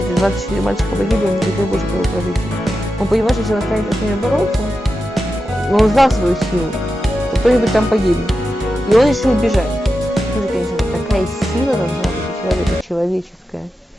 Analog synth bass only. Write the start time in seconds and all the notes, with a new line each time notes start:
0.16 A#1
0.48 F#1
0.79 G#1
1.11 G#1
1.41 G#1
1.73 G#1
2.04 G#1
2.36 G#1
2.67 A1
2.98 F#1
3.29 G#1
3.60 G#1
3.91 G#1
4.23 G#1
4.54 G#1
4.86 G#1
5.16 A#1
5.48 F#1
5.79 G#1
6.11 G#1
6.42 G#1
6.73 G#1
7.04 G#1
7.36 G#1
7.67 A#1
7.98 F#1
8.29 G#1
8.60 G#1
8.92 G#1
9.23 G#1
9.54 G#1
9.86 G#1
10.17 A#1
10.48 C#2
10.79 D#2
11.11 D#2
11.41 D#2
11.73 D#2
12.04 D#2
12.51 D#2
12.67 D#2